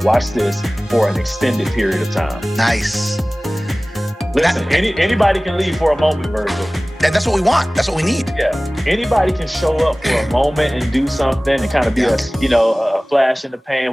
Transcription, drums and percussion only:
0.01 closed hi-hat medium
0.01 shaker medium
0.14 kick loud
0.14 closed hi-hat medium
0.14 shaker medium
0.27 closed hi-hat medium
0.27 shaker medium
0.39 open hi-hat medium
0.39 shaker medium
0.52 closed hi-hat medium
0.52 shaker medium
0.64 kick loud
0.64 snare loud
0.64 clap loud
0.64 closed hi-hat medium
0.64 shaker medium
0.77 closed hi-hat medium
0.77 shaker medium
0.90 open hi-hat medium
0.90 shaker soft
1.03 closed hi-hat medium
1.03 shaker medium
1.15 kick loud
1.15 closed hi-hat medium
1.15 shaker medium
1.28 closed hi-hat medium
1.28 shaker medium
1.41 open hi-hat medium
1.41 shaker medium
1.54 closed hi-hat medium
1.54 shaker medium
1.65 kick loud
1.65 snare medium
1.65 clap loud
1.65 closed hi-hat medium
1.65 shaker medium
1.79 closed hi-hat medium
1.79 shaker medium
1.92 open hi-hat medium
1.92 shaker medium
2.05 closed hi-hat medium
2.05 shaker medium
2.17 kick loud
2.17 closed hi-hat medium
2.17 shaker medium
2.30 closed hi-hat medium
2.30 shaker medium
2.43 open hi-hat medium
2.43 shaker medium
2.55 closed hi-hat medium
2.55 shaker medium
2.67 kick loud
2.67 snare loud
2.67 clap loud
2.67 closed hi-hat medium
2.67 shaker medium
2.81 closed hi-hat medium
2.81 shaker medium
2.93 open hi-hat medium
2.93 shaker soft
3.06 closed hi-hat medium
3.06 shaker medium
3.19 kick loud
3.19 closed hi-hat medium
3.19 shaker medium
3.31 closed hi-hat medium
3.31 shaker medium
3.44 open hi-hat medium
3.44 shaker medium
3.57 closed hi-hat medium
3.57 shaker medium
3.69 kick loud
3.69 snare medium
3.69 clap loud
3.69 closed hi-hat medium
3.69 shaker medium
3.83 closed hi-hat soft
3.83 shaker soft
3.95 open hi-hat medium
3.95 shaker medium
4.08 closed hi-hat medium
4.08 shaker medium
4.21 kick loud
4.21 closed hi-hat medium
4.34 closed hi-hat medium
4.59 closed hi-hat medium
4.71 kick loud
4.71 snare loud
4.71 clap loud
4.71 closed hi-hat medium
4.84 closed hi-hat medium
5.09 closed hi-hat medium
5.22 kick loud
5.22 closed hi-hat medium
5.35 closed hi-hat medium
5.60 closed hi-hat medium
5.72 kick loud
5.72 snare medium
5.72 clap loud
5.72 closed hi-hat medium
5.86 closed hi-hat soft
6.11 closed hi-hat medium
6.24 kick loud
6.24 closed hi-hat medium
6.37 closed hi-hat medium
6.62 closed hi-hat medium
6.74 kick loud
6.74 snare loud
6.74 clap loud
6.74 closed hi-hat medium
6.88 closed hi-hat medium
7.13 closed hi-hat medium
7.26 kick loud
7.26 closed hi-hat medium
7.38 closed hi-hat medium
7.64 closed hi-hat medium
7.76 kick loud
7.76 snare medium
7.76 clap loud
7.76 closed hi-hat medium
7.89 closed hi-hat soft
8.15 closed hi-hat medium
8.27 kick loud
8.27 closed hi-hat medium
8.40 closed hi-hat medium
8.53 open hi-hat medium
8.65 closed hi-hat medium
8.78 kick loud
8.78 snare loud
8.78 clap loud
8.78 closed hi-hat medium
8.91 closed hi-hat medium
9.04 open hi-hat medium
9.16 closed hi-hat medium
9.29 kick loud
9.29 closed hi-hat medium
9.42 closed hi-hat medium
9.55 open hi-hat medium
9.67 closed hi-hat medium
9.79 kick loud
9.79 snare medium
9.79 clap loud
9.79 closed hi-hat medium
9.93 closed hi-hat soft
10.05 open hi-hat medium
10.18 closed hi-hat medium
10.31 kick loud
10.31 closed hi-hat medium
10.44 closed hi-hat medium
10.56 open hi-hat medium
10.69 closed hi-hat medium
10.81 kick loud
10.81 snare loud
10.81 clap loud
10.81 closed hi-hat medium
10.94 closed hi-hat medium
11.07 open hi-hat medium
11.20 closed hi-hat medium
11.32 kick loud
11.32 closed hi-hat medium
11.45 closed hi-hat medium
11.58 open hi-hat medium
11.70 closed hi-hat medium
11.82 kick loud
11.82 snare medium
11.82 clap loud
11.82 closed hi-hat medium
11.96 closed hi-hat soft
12.09 open hi-hat medium
12.21 closed hi-hat medium
12.34 kick loud
12.34 crash medium

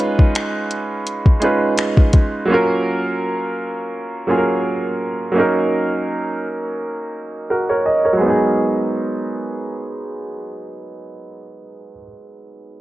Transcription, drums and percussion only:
0.19 kick medium
0.35 finger snap loud
0.35 closed hi-hat medium
0.71 closed hi-hat medium
1.07 closed hi-hat medium
1.26 kick medium
1.42 closed hi-hat medium
1.78 finger snap loud
1.78 closed hi-hat medium
1.97 kick loud
2.13 kick medium
2.13 closed hi-hat medium

